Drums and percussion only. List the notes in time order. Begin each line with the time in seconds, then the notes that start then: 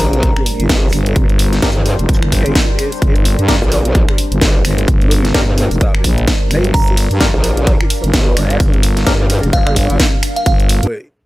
0.00 open hi-hat
0.13 closed hi-hat
0.23 kick, closed hi-hat
0.36 finger snap
0.46 open hi-hat
0.60 closed hi-hat
0.69 kick, snare, closed hi-hat
0.93 finger snap, open hi-hat
1.06 closed hi-hat
1.16 kick, closed hi-hat
1.29 closed hi-hat
1.39 open hi-hat
1.53 snare, closed hi-hat
1.62 kick, snare, closed hi-hat
1.86 open hi-hat
1.99 closed hi-hat
2.09 kick, closed hi-hat
2.23 finger snap
2.32 kick, open hi-hat
2.46 closed hi-hat
2.55 kick, snare, closed hi-hat
2.79 finger snap, open hi-hat
2.92 closed hi-hat
3.02 kick, closed hi-hat
3.16 closed hi-hat
3.25 open hi-hat
3.39 closed hi-hat
3.48 kick, snare, closed hi-hat
3.72 open hi-hat
3.85 closed hi-hat
3.95 kick, closed hi-hat
4.09 finger snap
4.18 open hi-hat
4.32 closed hi-hat
4.41 kick, snare, closed hi-hat
4.65 finger snap, open hi-hat
4.78 closed hi-hat
4.88 kick, closed hi-hat
5.02 closed hi-hat
5.11 open hi-hat
5.25 snare, closed hi-hat
5.34 kick, snare, closed hi-hat
5.58 open hi-hat
5.71 closed hi-hat
5.81 kick, closed hi-hat
5.95 finger snap
6.04 kick, open hi-hat
6.18 closed hi-hat
6.27 kick, snare, closed hi-hat
6.51 finger snap, open hi-hat
6.64 closed hi-hat
6.74 kick, closed hi-hat, ride
6.88 closed hi-hat
6.97 open hi-hat, ride
7.11 closed hi-hat
7.21 kick, snare, closed hi-hat, ride
7.44 open hi-hat, ride
7.57 closed hi-hat
7.67 kick, closed hi-hat, ride
7.81 finger snap
7.90 open hi-hat, ride
8.04 closed hi-hat
8.14 kick, snare, closed hi-hat, ride
8.37 finger snap, open hi-hat, ride
8.50 closed hi-hat
8.60 kick, closed hi-hat, ride
8.74 closed hi-hat
8.83 open hi-hat, ride
8.97 snare, closed hi-hat
9.07 kick, snare, closed hi-hat, ride
9.30 open hi-hat, ride
9.43 closed hi-hat
9.53 kick, closed hi-hat, ride
9.67 finger snap
9.76 kick, open hi-hat, ride
9.90 closed hi-hat
10.00 kick, snare, closed hi-hat, ride
10.23 finger snap, open hi-hat, ride
10.36 closed hi-hat
10.46 kick, closed hi-hat, ride
10.60 closed hi-hat
10.69 open hi-hat, ride
10.83 closed hi-hat